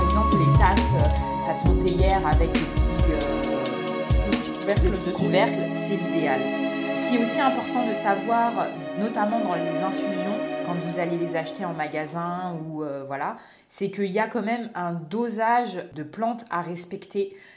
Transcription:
Already playing: 808-style bass C#2, string section C#3 G#3 E4 C#5, synth keys E3 G#3 C#4 G#4, vibraphone C#6
0.10 closed hi-hat
0.21 vibraphone C#6
0.32 808-style bass C#3, closed hi-hat
0.55 808-style bass C#2, vibraphone A#5, kick, closed hi-hat
0.60 closed hi-hat
0.66 closed hi-hat
0.71 closed hi-hat
0.77 snare, closed hi-hat
0.88 808-style bass C#3
0.99 808-style bass C#2, vibraphone G#5, closed hi-hat
1.05 closed hi-hat
1.10 closed hi-hat
1.16 closed hi-hat
1.22 vibraphone A#5
1.44 vibraphone G#5
1.63 808-style bass D#1, synth keys D#3 A#3 C#4, string section A#3 D#4 F#4 C#5, kick, closed hi-hat
1.68 synth keys F#4
1.88 closed hi-hat
1.99 808-style bass D#1, kick
2.10 closed hi-hat
2.32 808-style bass D#1, kick, closed hi-hat
2.55 snare, closed hi-hat
2.77 808-style bass D#1, kick, closed hi-hat
2.99 808-style bass D#1, kick, closed hi-hat
3.21 closed hi-hat
3.44 closed hi-hat
3.66 closed hi-hat
3.88 closed hi-hat
4.10 kick, closed hi-hat
4.33 snare, closed hi-hat
4.55 closed hi-hat
4.62 closed hi-hat
4.70 closed hi-hat
4.77 kick, closed hi-hat
5.19 synth keys E3 G#3 C#4, string section C#4 E4 G#4 E5
5.23 synth keys G#4
8.77 string section D#3 C#4 F#4 D#5

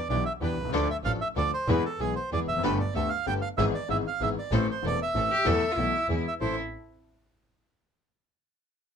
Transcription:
0.09 double bass B1, grand piano B1 B2 E3 B3 D4 G4, string section D4 E4 G4, bandoneon D5
0.26 bandoneon E5
0.41 double bass E2, grand piano E2 E3 B3 D4 G4, string section D4 E4 G4, bandoneon B4
0.57 grand piano B1, double bass C2
0.65 grand piano C2
0.69 grand piano C#2, double bass D2, string section D4 F4 A4
0.74 grand piano D2 D3 F3 A3 D4 A4, bandoneon D5
0.90 bandoneon E5
1.04 double bass A1, grand piano A1 A2 F3 A3 D4 A4, string section D4 F4 A4, bandoneon F5
1.21 bandoneon E5
1.36 double bass D2, grand piano D2 D3 F3 A3 D4 A4, string section D4 F4 A4, bandoneon D5
1.54 bandoneon C5
1.68 double bass E2, grand piano E2 E3 G#3 B3 G#4, string section B3 E4 G#4, bandoneon B4
1.85 bandoneon A4
1.99 double bass B1, grand piano B1 B2 E3 G#3 B3 G#4, string section B3 E4 G#4, bandoneon G#4
2.16 bandoneon C5
2.31 double bass E2, grand piano E2 E3 G#3 B3 G#4, string section B3 E4 G#4, bandoneon D5
2.48 double bass F1, bandoneon E5
2.52 grand piano E2
2.56 grand piano F2 F#2
2.63 grand piano G1 G2 D3 A3 B3 G4, double bass G1, string section B3 G4 A4, bandoneon B4
2.80 bandoneon D5
2.94 double bass D2, grand piano D2 D3 A3 B3 G4, string section B3 G4 A4, bandoneon E5
3.09 bandoneon F5
3.26 grand piano G1 G2 D3 A3 B3 G4, double bass G1, string section B3 G4 A4, bandoneon G5
3.42 bandoneon F5
3.58 grand piano G#1 G#2 E3 G#3 B3 G#4, double bass G#1, string section B3 E4 G#4, bandoneon E5
3.75 bandoneon D5
3.89 grand piano G#1 G#2 E3 G#3 B3 G#4, double bass G#1, string section B3 E4 G#4, bandoneon E5
4.07 bandoneon F5
4.21 double bass G#1, grand piano G#1 G#2 E3 G#3 B3 G#4, string section B3 E4 G#4, bandoneon E5
4.39 bandoneon D5
4.52 double bass A1, grand piano A1 A2 E3 A3 C4 A4, string section C4 E4 A4, bandoneon C5
4.71 bandoneon C5
4.82 grand piano E1 E2 E3 A3 C4 A4, double bass E1, string section C4 E4 A4
4.87 bandoneon D5
5.02 bandoneon E5
5.15 grand piano A1 A2 E3 A3 C4 A4, double bass A1, string section C4 E4 A4
5.31 cello G4
5.45 grand piano E2 E3 A3 B3 A4, double bass E2, string section B3 E4 A4, cello A4
5.71 cello F4
5.77 double bass B1, grand piano B1 B2 E3 A3 B3 A4, string section B3 E4 A4, cello E4
6.08 double bass E2, grand piano E2 E3 G#3 B3 G#4, string section B3 E4 G#4
6.28 bandoneon E5
6.40 double bass A1, grand piano A1 C4 E4 A4, string section C4 E4 A4, cello E4, bandoneon C5

